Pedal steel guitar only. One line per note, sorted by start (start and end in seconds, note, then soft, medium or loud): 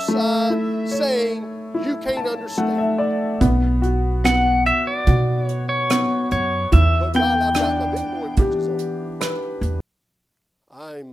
0.00 1.31 E5 medium
4.25 4.63 F#5 medium
4.66 4.87 E5 medium
4.87 5.45 D5 medium
5.45 5.69 C#5 medium
5.69 6.31 C#5 medium
6.32 6.74 C#5 medium
6.73 7.11 E5 medium
7.16 8.35 G5 medium